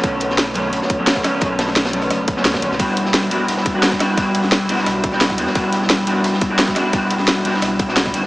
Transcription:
<<
  \new Staff \with { instrumentName = "Hollow-body jazz guitar" } { \time 4/4 \key e \dorian \tempo 4 = 174 <d fis a b cis'>4. <d fis a b cis'>4~ <d fis a b cis'>16 <d fis a b cis'>8. <d fis a b cis'>8 | <d fis a b cis'>4. <d fis a b cis'>4~ <d fis a b cis'>16 <d fis a b cis'>8. <d fis a b cis'>8 | <g b d' e' fis'>4. <g b d' e' fis'>4~ <g b d' e' fis'>16 <g b d' e' fis'>8. <g b d' e' fis'>8 | <g b d' e' fis'>4. <g b d' e' fis'>4~ <g b d' e' fis'>16 <g b d' e' fis'>8. <g b d' e' fis'>8 |
<g b d' e' fis'>4. <g b d' e' fis'>4~ <g b d' e' fis'>16 <g b d' e' fis'>8. <g b d' e' fis'>8 | <g b d' e' fis'>4. <g b d' e' fis'>4~ <g b d' e' fis'>16 <g b d' e' fis'>8. <g b d' e' fis'>16 r16 | }
  \new Staff \with { instrumentName = "Sub bass" } { \clef bass \time 4/4 \key e \dorian b,,2 b,,16 r4. r16 | b,,2 fis,,4 d,8 fis,,16 b,,16 | e,,2 e,,16 r4. r16 | e,,2 b,,4. e,16 r16 |
e,,2 e,,16 r4. r16 | e,,2 b,,4. g,,8 | }
  \new DrumStaff \with { instrumentName = "Drums" } \drummode { \time 4/4 <hh bd>8 hh16 sn16 <hh sn>8 hh8 hh16 sn16 <hh bd>8 <hh sn>16 <bd sn>16 <hh ss sn>8 | <hh bd>8 <hh sn>16 sn16 <hh sn>16 <hh sn>16 hh16 <hh ss>16 <hh ss>8 <hh bd>16 sn16 <hh sn>16 <hh bd ss sn>16 hh16 sn16 | <hh bd cymr>8 <hh cymr>16 sn16 <hh cymr sn>8 <hh cymr>8 <hh cymr>16 sn16 <hh bd cymr>8 <hh cymr sn>16 <bd sn>16 <hh cymr ss sn>8 | <hh bd cymr>8 <hh cymr>16 sn16 <hh cymr sn>8 <hh hho cymr>16 sn16 <hh cymr ss>8 <hh bd cymr>16 sn16 <hh cymr sn>16 <bd ss sn>16 <hh cymr>16 sn16 |
<hh bd cymr>8 <hh cymr>16 sn16 <hh cymr sn>8 <hh cymr>8 <hh cymr>16 sn16 <hh bd cymr>8 <hh cymr sn>16 <bd sn>16 <hh cymr ss sn>8 | <hh bd cymr>8 <hh cymr>16 sn16 <hh cymr sn>8 <hh hho cymr>16 sn16 <hh cymr ss>8 <hh bd cymr>16 sn16 <hh cymr sn>16 <bd ss sn>16 <hh cymr>16 sn16 | }
>>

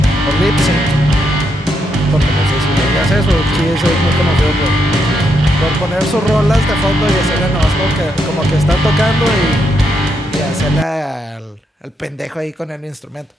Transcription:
<<
  \new Staff \with { instrumentName = "Distorted electric guitar" } { \clef bass \time 4/4 \key f \lydian \tempo 4 = 111 <g, d g>4 <bes, f bes>8 <g, d>8 <g, d g>8 r4 <g, d>8 | <g, d g>4 <bes, f bes>8 <g, d>8 <g, d g>8 r8 <f, c f>4 | <g, d g>4 <bes, f bes>8 <g, d>8 <g, d g>8 r4 <g, d>8 | <g, d g>4 <bes, f bes>8 <g, d>8 <g, d g>8 r4 <g, d>8 |
<g, d g>4 <bes, f bes>8 <g, d>8 <g, d g>8 r4 <g, d>8 | }
  \new Staff \with { instrumentName = "Distorted electric guitar" } { \clef bass \time 4/4 \key f \lydian <g, d g>4 <bes, f bes>8 <g, d>8 <g, d g>8 r4 <g, d>8 | <g, d g>4 <bes, f bes>8 <g, d>8 <g, d g>8 r8 <f, c f>4 | <g, d g>4 <bes, f bes>8 <g, d>8 <g, d g>8 r4 <g, d>8 | <g, d g>4 <bes, f bes>8 <g, d>8 <g, d g>8 r4 <g, d>8 |
<g, d g>4 <bes, f bes>8 <g, d>8 <g, d g>8 r4 <g, d>8 | }
  \new Staff \with { instrumentName = "Picked electric bass" } { \clef bass \time 4/4 \key f \lydian g,,4 bes,,8 g,,8 g,,8 r4 g,,8 | g,,4 bes,,8 g,,8 g,,8 r8 f,,4 | g,,4 bes,,8 g,,8 g,,8 r4 g,,8 | g,,4 bes,,8 g,,8 g,,8 r4 g,,8 |
g,,4 bes,,8 g,,8 g,,8 r4 g,,8 | }
  \new DrumStaff \with { instrumentName = "Drums" } \drummode { \time 4/4 <bd cymr>8 cymr8 <cymr sn>8 <cymr sn>8 <bd cymr>8 cymr8 <cymr sn>8 cymr16 sn16 | <bd cymr>8 cymr8 <cymr sn>8 cymr8 <bd cymr>8 cymr8 <cymr sn>8 cymr8 | <bd cymr>8 cymr8 <cymr sn>8 <cymr sn>8 <bd cymr>8 cymr8 <cymr sn>8 cymr16 sn16 | <bd cymr>8 cymr8 <cymr sn>8 cymr8 <bd cymr>8 cymr8 <cymr sn>8 cymr8 |
<bd cymr>8 cymr8 <cymr sn>8 cymr8 <bd cymr>8 cymr8 <cymr sn>8 cymr16 sn16 | }
>>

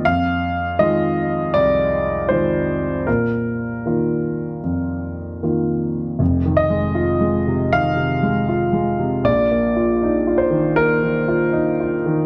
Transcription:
<<
  \new Staff \with { instrumentName = "Grand piano" } { \time 4/4 \key f \dorian \tempo 4 = 78 f''4 ees''4 d''4 c''4 | bes'2. r4 | r8 ees''4. f''2 | d''4. c''8 bes'2 | }
  \new Staff \with { instrumentName = "Grand piano" } { \clef bass \time 4/4 \key f \dorian f,4 <ees aes f'>4 c,4 <ees aes f'>4 | bes,4 <ees bes f'>4 f,4 <ees bes f'>4 | \tuplet 3/2 { <f,, f,>8 ees8 aes8 f'8 aes8 c8 ees8 c8 aes8 f'8 aes8 c8 } | \tuplet 3/2 { <bes,, bes,>8 bes8 f'8 ees'8 f'8 ees8 bes8 ees8 f'8 ees'8 f'8 ees8 } | }
>>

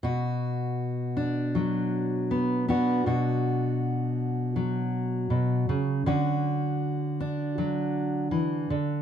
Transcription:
\new Staff \with { instrumentName = "Steel-string acoustic guitar" } { \clef bass \time 4/4 \key b \minor \tempo 4 = 80 << { fis'4. d'4. b8 <b d' fis'>8 | fis'1 | fis'4. d'2~ d'8 | } \\ { b,2 fis2 | b,2 fis4 b,8 cis8 | d2 fis4 e8 d8 | } >> }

